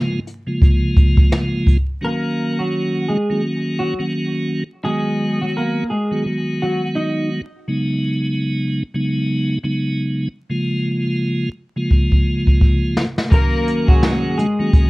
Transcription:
0.00 0.19 C#3 medium
0.00 0.19 F3 medium
0.00 0.20 G#3 medium
0.00 0.20 A#3 medium
0.00 0.20 F4 loud
0.27 closed hi-hat medium
0.47 0.61 C#3 loud
0.47 0.61 F3 medium
0.47 0.61 G#3 medium
0.47 0.62 A#3 medium
0.47 0.62 F4 medium
0.62 1.77 C#3 medium
0.62 1.77 F3 medium
0.62 1.77 G#3 medium
0.62 1.77 A#3 medium
0.62 1.78 F4 loud
0.62 kick loud
0.62 closed hi-hat medium
0.97 kick loud
0.97 closed hi-hat medium
1.17 kick loud
1.32 snare loud
1.32 closed hi-hat medium
1.67 kick medium
1.67 closed hi-hat medium
2.01 3.17 D#3 medium
2.01 3.17 F#3 medium
2.01 3.17 A#3 medium
2.01 3.17 C#4 medium
2.01 3.18 F#4 loud
2.01 2.57 A#4 medium
2.05 2.57 A#3 medium
2.59 3.06 F#3 medium
2.59 3.06 F#4 medium
3.09 3.41 G#3 medium
3.09 3.40 G#4 medium
3.30 3.94 D#3 medium
3.30 3.94 F#3 medium
3.30 3.94 A#3 medium
3.30 3.94 C#4 medium
3.30 3.94 F#4 loud
3.79 3.98 F#3 medium
3.79 3.98 F#4 medium
3.99 4.63 D#3 medium
3.99 4.63 F#3 medium
3.99 4.64 A#3 medium
3.99 4.64 C#4 medium
3.99 4.64 F#4 loud
4.84 5.83 D#3 medium
4.84 5.84 F#3 medium
4.84 5.84 G#3 medium
4.84 5.38 G#3 medium
4.84 5.84 B3 medium
4.84 5.84 F#4 loud
4.84 5.38 G#4 loud
5.41 5.54 F#3 medium
5.41 5.54 F#4 medium
5.57 5.88 A#3 medium
5.57 5.88 A#4 medium
5.90 6.23 G#3 medium
5.90 6.22 G#4 medium
6.11 6.24 D#3 medium
6.11 6.25 F#3 medium
6.11 6.25 G#3 medium
6.11 6.25 B3 medium
6.11 6.26 F#4 loud
6.26 7.41 D#3 medium
6.26 7.41 F#3 medium
6.26 7.41 G#3 medium
6.26 7.42 B3 medium
6.26 7.42 F#4 medium
6.62 6.81 F#3 medium
6.62 6.81 F#4 medium
6.95 7.28 D#4 medium
6.95 7.28 D#5 medium
7.68 8.83 C#3 medium
7.68 8.83 F#3 medium
7.68 8.83 G#3 medium
7.68 8.83 B3 medium
7.68 8.83 D#4 loud
8.94 9.58 C#3 medium
8.94 9.58 F#3 medium
8.94 9.58 G#3 medium
8.94 9.59 B3 medium
8.94 9.59 D#4 loud
9.63 10.28 C#3 medium
9.63 10.28 F#3 medium
9.63 10.28 G#3 medium
9.63 10.29 B3 medium
9.63 10.29 D#4 loud
10.49 11.49 C#3 medium
10.49 11.49 F3 medium
10.49 11.49 G#3 medium
10.49 11.49 A#3 medium
10.49 11.49 F4 loud
11.76 11.90 C#3 medium
11.76 11.90 F3 medium
11.76 11.91 G#3 medium
11.76 11.91 A#3 medium
11.76 11.92 F4 medium
11.91 13.06 C#3 medium
11.91 13.06 F3 medium
11.91 13.06 G#3 medium
11.91 13.07 A#3 medium
11.91 13.07 F4 loud
11.91 kick medium
12.12 kick medium
12.47 kick medium
12.61 kick medium
12.97 snare loud
13.18 snare medium
13.30 14.46 D#3 medium
13.30 14.46 F#3 medium
13.30 14.47 A#3 medium
13.30 13.60 A#3 loud
13.30 14.47 C#4 medium
13.30 14.47 F#4 loud
13.30 13.60 A#4 loud
13.30 13.86 A#4 loud
13.30 kick loud
13.30 closed hi-hat medium
13.35 13.86 A#3 medium
13.68 closed hi-hat medium
13.87 14.35 F#3 medium
13.87 14.34 G#3 medium
13.87 14.35 F#4 medium
13.87 14.34 G#4 loud
13.87 kick loud
14.03 snare loud
14.03 closed hi-hat medium
14.38 14.70 G#3 medium
14.38 14.70 G#4 medium
14.38 closed hi-hat medium
14.59 14.90 D#3 loud
14.59 14.90 F#3 medium
14.59 14.90 A#3 medium
14.59 14.90 C#4 medium
14.59 14.90 F#4 loud
14.73 14.90 G#3 medium
14.73 14.90 G#4 medium
14.73 kick loud
14.73 closed hi-hat loud

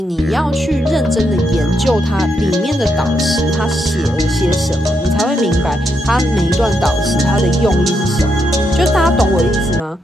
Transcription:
0.18 0.64 D#2 medium
0.18 0.37 D#4 medium
0.18 9.80 G#4 medium
0.18 9.80 G#5 medium
0.18 shaker soft
0.39 shaker soft
0.52 0.63 C#5 medium
0.52 shaker medium
0.71 1.13 D#2 medium
0.71 shaker soft
0.85 1.03 D#5 medium
0.85 shaker soft
1.05 1.18 A#3 medium
1.05 darbuka tek medium
1.05 shaker soft
1.19 1.46 D#2 medium
1.19 1.30 C#4 medium
1.19 darbuka ka soft
1.19 shaker medium
1.38 1.52 A#4 medium
1.38 darbuka dum medium
1.38 shaker soft
1.52 1.85 A#1 medium
1.52 shaker soft
1.72 shaker soft
1.84 2.31 D#2 medium
1.84 darbuka ka soft
1.84 darbuka tek soft
1.84 shaker medium
2.06 shaker soft
2.19 2.37 D#4 medium
2.19 shaker soft
2.38 2.49 D#2 medium
2.38 shaker soft
2.52 2.63 C#5 medium
2.52 shaker medium
2.71 darbuka dum medium
2.71 shaker soft
2.85 3.31 D#2 medium
2.85 3.03 D#5 medium
2.85 shaker soft
3.05 3.18 A#3 medium
3.05 shaker soft
3.18 3.30 C#4 medium
3.18 shaker medium
3.38 3.80 D#2 medium
3.38 3.51 A#4 medium
3.38 shaker soft
3.53 shaker soft
3.71 darbuka tek medium
3.71 shaker soft
3.85 4.12 D#2 medium
3.85 darbuka ka soft
3.85 shaker medium
4.04 darbuka tek soft
4.04 darbuka dum medium
4.04 shaker soft
4.19 4.52 A#1 medium
4.19 4.37 D#4 medium
4.19 shaker soft
4.39 shaker soft
4.51 4.97 D#2 medium
4.51 4.63 C#5 medium
4.51 darbuka ka soft
4.51 darbuka tek soft
4.51 darbuka dum medium
4.51 shaker medium
4.72 shaker soft
4.85 5.03 D#5 medium
4.85 shaker soft
5.05 5.16 D#2 medium
5.05 5.18 A#3 medium
5.05 shaker soft
5.19 5.30 C#4 medium
5.19 shaker medium
5.38 5.51 A#4 medium
5.38 darbuka ka medium
5.38 shaker soft
5.52 5.97 C#2 medium
5.52 9.80 C#3 medium
5.52 9.80 G#3 medium
5.52 9.80 F4 medium
5.52 kick loud
5.52 shaker soft
5.72 shaker soft
5.86 shaker medium
6.04 6.47 C#2 medium
6.04 shaker soft
6.19 6.37 D#4 medium
6.19 shaker soft
6.38 darbuka tek medium
6.38 shaker soft
6.52 6.79 C#2 medium
6.52 6.63 C#5 medium
6.52 kick loud
6.52 darbuka ka soft
6.52 shaker medium
6.71 darbuka dum medium
6.71 shaker soft
6.85 7.19 G#1 medium
6.85 7.03 D#5 medium
6.85 kick loud
6.85 shaker soft
7.05 7.18 A#3 medium
7.05 shaker soft
7.18 7.64 C#2 medium
7.18 7.30 C#4 medium
7.18 darbuka ka soft
7.18 darbuka tek soft
7.18 shaker medium
7.38 7.52 A#4 medium
7.38 shaker soft
7.53 shaker soft
7.71 7.82 C#2 medium
7.71 shaker soft
7.86 shaker medium
8.04 darbuka dum medium
8.04 shaker soft
8.19 8.64 C#2 medium
8.19 8.37 D#4 medium
8.19 shaker soft
8.39 shaker soft
8.53 8.63 C#5 medium
8.53 shaker medium
8.72 9.14 C#2 medium
8.72 shaker soft
8.86 9.03 D#5 medium
8.86 shaker soft
9.05 9.19 A#3 medium
9.05 darbuka tek medium
9.05 shaker soft
9.19 9.52 C#2 medium
9.19 9.30 C#4 medium
9.19 kick medium
9.19 darbuka ka soft
9.19 shaker medium
9.37 9.52 A#4 medium
9.37 darbuka tek soft
9.37 darbuka dum medium
9.37 shaker soft
9.52 9.80 G#1 medium
9.52 swell medium
9.52 shaker soft
9.73 shaker soft

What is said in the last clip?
你要去认真的研究它里面的导词，它写了些什么，你才会明白它每一段导词它的用意是什么。就大家懂我的意思吗？